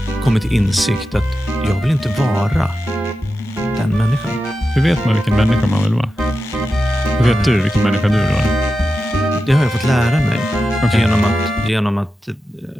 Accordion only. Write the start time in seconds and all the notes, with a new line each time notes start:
0.08 B4
1.12 C5
1.65 F5
1.82 D#5
1.99 D#5
2.34 F5
3.93 D5
4.27 F5
4.45 G5
4.97 F5
5.14 C5
5.32 C5 D#5 G5
5.49 C5 D#5 G5
6.18 C5 D#5 G5
6.53 C5 D#5 G5
6.71 D#5 G5
7.23 D5 F5
7.58 C5 D#5
7.93 C5 D#5
8.10 D#5 G5
9.49 C5 G5
10.01 D5 F5
10.36 C5 D#5
10.53 C5 F5
10.71 F5 G#5
11.05 D5 F5